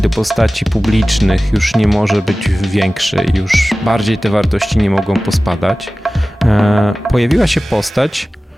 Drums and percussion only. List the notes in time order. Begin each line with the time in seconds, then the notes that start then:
0.12 closed hi-hat
0.30 closed hi-hat, low woodblock
0.40 kick
0.48 closed hi-hat
0.66 kick, closed hi-hat
0.72 closed hi-hat
0.84 snare, closed hi-hat
1.02 closed hi-hat, low woodblock
1.20 closed hi-hat
1.30 low woodblock
1.38 closed hi-hat
1.56 kick, closed hi-hat
1.74 closed hi-hat, low woodblock
1.84 kick
1.92 closed hi-hat
2.10 closed hi-hat, low woodblock
2.15 closed hi-hat
2.28 snare, closed hi-hat
2.46 kick, closed hi-hat
2.64 closed hi-hat
2.82 closed hi-hat, low woodblock
3.00 closed hi-hat
3.18 closed hi-hat, low woodblock
3.28 kick
3.36 closed hi-hat
3.54 kick, closed hi-hat
3.59 closed hi-hat
3.71 snare, closed hi-hat
3.90 low woodblock
4.00 closed hi-hat
4.08 closed hi-hat
4.26 closed hi-hat
4.44 kick, closed hi-hat
4.62 closed hi-hat, low woodblock
4.71 kick
4.80 closed hi-hat
4.98 closed hi-hat, low woodblock
5.02 closed hi-hat
5.16 snare, closed hi-hat
5.33 kick, closed hi-hat
5.51 closed hi-hat
5.69 closed hi-hat, low woodblock
5.87 closed hi-hat
6.05 closed hi-hat, low woodblock
6.15 kick
6.23 closed hi-hat
6.41 kick, closed hi-hat, low woodblock
6.46 closed hi-hat
6.59 snare, closed hi-hat
6.77 closed hi-hat, low woodblock
6.95 closed hi-hat
7.05 low woodblock
7.13 closed hi-hat
7.31 snare, floor tom, crash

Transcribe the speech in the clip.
do postaci publicznych już nie może być większy, już bardziej te wartości nie mogą pospadać, e, pojawiła się postać,